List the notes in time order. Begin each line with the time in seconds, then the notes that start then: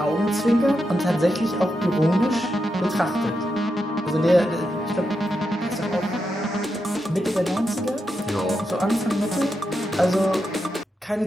Already playing: G#3 D#4 G#4 D#5
0.07 A#3
0.27 G#3
0.38 A#3
0.48 G#3
0.68 G#3
0.79 D#4
0.99 D#4
1.10 G#3
1.61 G#3
1.81 G#3
1.92 G#3
2.02 G#3
2.12 G#3
2.23 G#3
2.33 A#3
2.43 B3
2.53 G#3
2.64 G#3
2.74 F#3
2.84 G#3
2.94 G#3
3.15 A#3
3.25 F#3
3.36 riser
3.56 G#3
3.66 A#3
3.77 G#3
3.97 G#3
4.07 D#4
4.28 D#4
4.38 G#3
4.90 G#3
5.10 G#3
5.21 G#3
5.31 G#3
5.41 G#3
5.51 G#3
5.62 A#3
5.72 B3
5.82 G#3
5.92 G#3
6.03 G#3
6.13 B3
6.44 G#3
6.54 G#3
6.64 G#3 D#4 G#4, kick, snare, closed hi-hat, riser
6.75 G#1, closed hi-hat
6.85 G#3 D#5, open hi-hat, high woodblock
6.95 G#1 A#3 G#4, snare, closed hi-hat
7.05 G#3, kick, closed hi-hat, high woodblock
7.16 closed hi-hat
7.26 B1 G#3, snare, open hi-hat
7.36 B1 D#4, closed hi-hat, high woodblock
7.46 kick, snare, closed hi-hat
7.57 G#2 D#4, closed hi-hat, high woodblock
7.67 G#3, open hi-hat
7.77 G#2, closed hi-hat
7.88 kick, closed hi-hat, high woodblock
7.98 closed hi-hat
8.08 G#1, snare, open hi-hat, high woodblock
8.18 G#1 G#3, closed hi-hat
8.29 kick, snare, closed hi-hat
8.39 A#1 G#3, closed hi-hat, high woodblock
8.49 G#3, open hi-hat
8.60 A#1 G#3, closed hi-hat, high woodblock
8.70 G#3, kick, closed hi-hat
8.80 G#3, closed hi-hat
8.90 G#1 A#3, snare, open hi-hat, high woodblock
9.01 G#1 B3, closed hi-hat
9.11 G#3, kick, snare, closed hi-hat, high woodblock
9.21 F#1 G#3, open hi-hat
9.31 F#3, open hi-hat
9.42 F#1 G#3, snare, closed hi-hat, high woodblock
9.52 G#3, kick, closed hi-hat
9.62 closed hi-hat, high woodblock
9.72 C#2 A#3, snare, open hi-hat
9.83 C#2 F#3, closed hi-hat
9.93 kick, snare, closed hi-hat, high woodblock
10.03 G#1, closed hi-hat
10.14 G#3, snare, open hi-hat, high woodblock
10.24 G#1 A#3, closed hi-hat
10.31 G#3 C#5, kick, snare, closed hi-hat
10.44 closed hi-hat, high woodblock
10.55 B1 G#3, snare, open hi-hat
10.65 B1 D#4, closed hi-hat, high woodblock
10.75 kick, snare, closed hi-hat